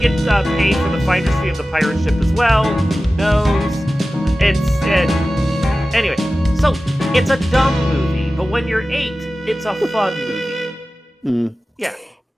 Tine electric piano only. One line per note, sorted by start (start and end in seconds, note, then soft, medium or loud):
0.03 0.30 E3 loud
0.03 0.30 G#3 medium
0.03 0.30 B3 medium
0.03 0.30 D#4 loud
0.44 0.53 E3 medium
0.44 0.53 G#3 medium
0.44 0.54 B3 medium
0.44 0.54 E4 loud
0.58 1.28 E3 loud
0.58 1.29 G#3 medium
0.58 1.29 B3 loud
0.58 1.29 D#4 loud
1.81 1.88 D#3 medium
1.81 2.34 G#3 medium
1.81 2.34 B3 medium
1.81 2.34 D#4 loud
1.88 2.37 E3 loud
2.63 2.98 E3 loud
2.63 2.98 G#3 medium
2.63 2.99 B3 medium
2.63 2.99 D#4 loud
3.17 3.35 E3 medium
3.17 3.35 G#3 medium
3.17 3.35 B3 medium
3.17 3.36 D#4 loud
3.45 3.89 E3 medium
3.45 3.89 G#3 medium
3.45 3.89 B3 medium
3.45 3.89 D#4 loud
4.13 4.31 E3 loud
4.13 4.31 G#3 loud
4.13 4.31 B3 loud
4.13 4.31 D#4 loud
4.40 4.67 E3 loud
4.40 4.67 G#3 medium
4.40 4.67 B3 medium
4.40 4.68 F#4 loud
4.81 4.90 E3 loud
4.81 4.91 G#3 medium
4.81 4.91 B3 loud
4.81 4.91 D#4 loud
4.95 5.66 E3 loud
4.95 5.66 G#3 medium
4.95 5.66 B3 medium
4.95 5.02 D4 medium
5.03 5.69 D#4 loud
6.18 6.71 E3 medium
6.18 6.71 G#3 medium
6.18 6.71 B3 medium
6.18 6.71 D#4 loud
6.99 7.35 E3 medium
6.99 7.35 G#3 medium
6.99 7.35 B3 medium
6.99 7.35 D#4 loud
7.53 10.69 E3 medium
7.53 10.71 G#3 medium
7.53 10.72 B3 medium
7.57 10.74 D#4 medium